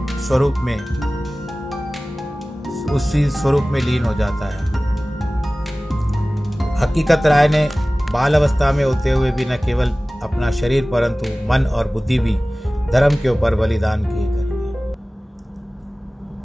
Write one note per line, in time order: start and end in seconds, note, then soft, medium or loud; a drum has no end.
0.00 0.28 A#1 loud
0.00 0.19 D2 loud
0.00 0.19 A#2 loud
0.00 0.96 D3 medium
0.00 2.84 D3 medium
0.00 0.19 F3 loud
0.00 0.98 A#3 medium
0.00 2.84 A#3 medium
0.00 0.99 F4 medium
0.00 2.84 F4 medium
0.00 1.00 A#4 medium
0.00 0.29 C6 medium
0.09 0.75 F6 medium
0.09 clap loud
0.09 closed hi-hat medium
0.32 0.57 A#1 loud
0.32 0.50 A#5 medium
0.32 kick loud
0.32 closed hi-hat medium
0.55 0.66 C2 loud
0.55 0.73 C6 medium
0.55 closed hi-hat medium
0.79 1.01 G6 medium
0.79 closed hi-hat soft
0.86 1.02 A#1 loud
0.86 kick loud
0.86 closed hi-hat medium
0.94 2.59 D3 medium
0.94 closed hi-hat medium
1.00 2.61 A#3 medium
1.00 2.62 F4 medium
1.00 2.86 C5 medium
1.00 1.46 A#5 loud
1.00 1.68 F6 loud
1.00 closed hi-hat medium
1.05 2.63 A#4 medium
1.25 open hi-hat medium
1.48 1.66 G#5 medium
1.48 closed hi-hat medium
1.72 1.90 G5 medium
1.72 2.38 D6 medium
1.72 closed hi-hat medium
1.95 clap loud
1.95 closed hi-hat medium
2.18 2.62 G#5 medium
2.18 closed hi-hat medium
2.41 closed hi-hat medium
2.63 2.87 D3 medium
2.63 2.88 A#3 soft
2.63 2.88 F4 soft
2.63 2.89 G4 medium
2.63 2.83 A#5 medium
2.63 closed hi-hat medium
2.84 3.48 G#1 loud
2.84 10.28 C3 medium
2.84 4.68 D#3 medium
2.84 10.28 G#3 medium
2.84 4.69 C4 medium
2.84 4.72 D#4 medium
2.84 10.28 G#4 medium
2.84 3.32 F5 loud
2.84 3.77 D#6 loud
2.84 kick loud
2.84 closed hi-hat medium
2.89 4.71 G#4 medium
2.89 4.72 C5 medium
3.11 closed hi-hat medium
3.34 3.44 C2 medium
3.34 3.44 G#2 medium
3.34 3.44 D#3 medium
3.34 3.53 G5 medium
3.34 closed hi-hat medium
3.46 4.01 D#2 loud
3.58 3.91 C2 medium
3.58 3.91 G#2 loud
3.58 3.91 D#3 loud
3.58 4.01 C6 medium
3.58 closed hi-hat medium
3.81 4.47 F6 medium
3.81 clap loud
3.81 closed hi-hat medium
4.04 4.60 G#1 loud
4.04 4.22 A#5 medium
4.04 kick medium
4.04 closed hi-hat medium
4.27 4.46 C6 medium
4.27 closed hi-hat medium
4.51 4.73 G6 medium
4.51 closed hi-hat soft
4.59 4.74 C2 loud
4.59 kick loud
4.59 closed hi-hat medium
4.66 closed hi-hat medium
4.71 4.96 G#1 loud
4.71 6.55 D#3 medium
4.71 6.56 C4 medium
4.71 10.28 F4 medium
4.71 5.18 A#5 medium
4.71 5.40 F6 loud
4.71 kick loud
4.71 closed hi-hat medium
4.76 6.57 G#4 medium
4.76 6.58 C5 medium
4.97 closed hi-hat medium
5.21 5.88 G#1 loud
5.21 5.39 G#5 medium
5.21 kick medium
5.21 closed hi-hat medium
5.44 5.88 A#5 medium
5.44 6.10 D#6 medium
5.44 closed hi-hat medium
5.67 clap loud
5.67 closed hi-hat medium
5.90 6.57 G#2 loud
5.90 6.08 C6 medium
5.90 kick medium
5.90 closed hi-hat medium
6.13 6.32 A#5 medium
6.13 closed hi-hat medium
6.37 closed hi-hat soft
6.45 closed hi-hat soft
6.52 closed hi-hat medium
6.57 7.72 F1 loud
6.57 8.41 F3 medium
6.57 8.42 C4 medium
6.57 7.04 F5 loud
6.57 7.49 C6 loud
6.57 kick loud
6.57 closed hi-hat medium
6.62 8.43 G#4 medium
6.62 8.44 C5 medium
6.83 closed hi-hat medium
7.07 7.17 G#1 medium
7.07 7.17 F2 medium
7.07 7.17 C3 loud
7.07 7.25 G5 loud
7.07 closed hi-hat medium
7.30 7.63 G#1 loud
7.30 7.63 F2 loud
7.30 7.63 C3 loud
7.30 7.74 C6 medium
7.30 closed hi-hat medium
7.53 8.19 F6 medium
7.53 clap loud
7.53 closed hi-hat medium
7.76 8.01 F1 loud
7.76 7.94 A#5 medium
7.76 kick medium
7.76 closed hi-hat medium
8.00 8.11 G1 loud
8.00 8.18 C6 medium
8.00 closed hi-hat medium
8.23 8.45 G6 medium
8.23 closed hi-hat soft
8.31 8.46 F1 loud
8.31 kick medium
8.31 closed hi-hat medium
8.38 10.27 F3 medium
8.38 closed hi-hat medium
8.45 8.68 F1 loud
8.45 10.28 C4 medium
8.45 10.29 G#4 medium
8.45 8.90 A#5 loud
8.45 9.12 F6 loud
8.45 kick loud
8.45 closed hi-hat medium
8.49 10.30 C5 medium
8.69 open hi-hat medium
8.93 9.37 F1 loud
8.93 9.11 G#5 medium
8.93 kick medium
8.93 closed hi-hat medium
9.16 9.34 G5 medium
9.16 9.82 D6 medium
9.16 closed hi-hat medium
9.39 clap loud
9.39 closed hi-hat medium
9.62 10.07 F1 loud
9.62 10.06 G#5 medium
9.62 kick medium
9.62 closed hi-hat medium
9.86 closed hi-hat medium
10.09 10.27 A#5 medium
10.09 closed hi-hat medium
10.32 10.92 D#1 loud
10.32 10.76 F4 loud
10.32 kick loud
10.79 10.97 G4 medium
10.90 11.46 A#1 loud
11.02 11.46 C5 medium
11.25 clap loud
11.48 12.04 D#1 loud
11.48 11.66 A#4 medium
11.48 kick medium
11.72 11.90 C5 medium
12.07 12.18 G1 loud
12.07 kick medium
12.18 12.41 D#1 loud
12.18 12.62 A#4 loud
12.18 kick loud
12.65 13.32 D#1 loud
12.65 12.83 G#4 medium
12.65 kick medium
12.88 13.32 A#4 medium
13.11 clap loud
13.34 14.01 D#2 loud
13.34 13.52 C5 medium
13.34 kick medium
13.58 13.76 A#4 medium
14.04 14.94 A#1 loud
14.04 14.48 F4 loud
14.04 kick loud
14.51 14.69 G4 medium
14.74 14.94 C5 medium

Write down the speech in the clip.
स्वरूप में, उसी स्वरूप में लीन हो जाता है। हकीकत राय ने बाल अवस्था में होते हुए भी न केवल अपना शरीर, परंतु मन और बुद्धि भी धर्म के ऊपर बलिदान किए कर दिया